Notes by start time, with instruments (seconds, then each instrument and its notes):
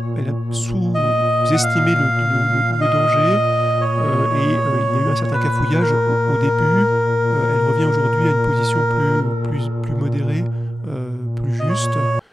Already playing: duduk A#2
0.95 melodica D#5
1.54 melodica F#5
1.63 melodica F5
2.72 melodica F5
2.81 melodica D#5
3.81 melodica C#5
5.24 melodica C#5
5.33 melodica B4
5.74 melodica B4
5.82 melodica A#4
11.16 duduk A#2
11.60 melodica D#5
11.69 melodica C#5